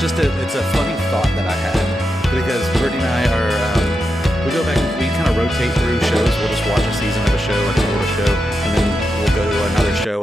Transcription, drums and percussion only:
0.23 kick, closed hi-hat
0.48 open hi-hat
0.74 kick, snare, closed hi-hat
0.98 open hi-hat
1.23 kick, closed hi-hat
1.49 open hi-hat
1.74 kick, snare, closed hi-hat
1.99 open hi-hat
2.24 kick, closed hi-hat
2.49 open hi-hat
2.75 kick, snare, closed hi-hat
3.00 open hi-hat
3.25 kick, closed hi-hat
3.50 open hi-hat
3.75 kick, snare, closed hi-hat
4.00 open hi-hat
4.25 kick, closed hi-hat
4.50 open hi-hat
4.76 kick, snare, closed hi-hat
5.00 open hi-hat
5.26 kick, closed hi-hat
5.51 open hi-hat
5.76 kick, snare
6.02 snare
6.14 snare
6.26 kick, crash
6.52 open hi-hat
6.77 kick, snare, hi-hat pedal, ride
7.02 open hi-hat
7.27 kick, hi-hat pedal, ride
7.52 open hi-hat
7.77 kick, snare, hi-hat pedal, ride
8.02 open hi-hat
8.26 kick, hi-hat pedal, ride
8.52 open hi-hat
8.77 kick, snare, hi-hat pedal, ride
9.02 open hi-hat
9.27 kick, hi-hat pedal, ride
9.53 open hi-hat
9.78 kick, snare, hi-hat pedal, ride

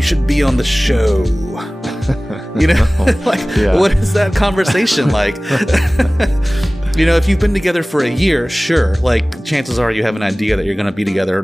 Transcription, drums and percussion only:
0.30 shaker
0.48 kick, snare, shaker
1.07 shaker
1.25 kick, shaker
1.83 shaker
2.02 kick, shaker
2.60 shaker
2.79 kick, shaker
3.37 shaker
3.56 kick, snare, shaker
4.14 shaker
4.33 kick, shaker
4.91 shaker
5.10 kick, shaker
5.68 shaker
5.86 kick, shaker
6.45 shaker
6.63 kick, snare, shaker
7.22 shaker
7.40 kick, shaker
7.99 shaker
8.17 kick, shaker
8.76 shaker
8.94 kick, shaker
9.53 shaker
9.71 kick, snare, shaker
10.30 shaker
10.48 kick, shaker
11.07 shaker

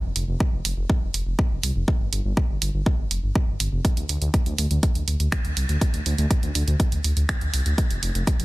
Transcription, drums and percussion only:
0.16 open hi-hat
0.40 kick
0.65 open hi-hat
0.90 kick
1.14 open hi-hat
1.39 kick
1.63 open hi-hat
1.88 kick
2.13 open hi-hat
2.37 kick
2.62 open hi-hat
2.86 kick
3.11 open hi-hat
3.35 kick
3.60 open hi-hat
3.85 kick, closed hi-hat
3.97 closed hi-hat
4.09 open hi-hat
4.22 closed hi-hat
4.34 kick, closed hi-hat
4.46 closed hi-hat
4.58 open hi-hat
4.71 closed hi-hat
4.83 kick, closed hi-hat
4.95 closed hi-hat
5.08 open hi-hat
5.20 closed hi-hat
5.32 finger snap, kick, closed hi-hat
5.45 closed hi-hat
5.57 open hi-hat
5.69 closed hi-hat
5.81 kick, closed hi-hat
5.94 closed hi-hat
6.06 open hi-hat
6.18 closed hi-hat
6.31 kick, closed hi-hat
6.43 closed hi-hat
6.55 open hi-hat
6.68 closed hi-hat
6.80 kick, closed hi-hat
6.92 closed hi-hat
7.04 open hi-hat
7.17 closed hi-hat
7.29 finger snap, kick, closed hi-hat
7.41 closed hi-hat
7.54 open hi-hat
7.66 closed hi-hat
7.78 kick, closed hi-hat
7.91 closed hi-hat
8.03 open hi-hat
8.15 closed hi-hat
8.27 kick, closed hi-hat
8.40 closed hi-hat

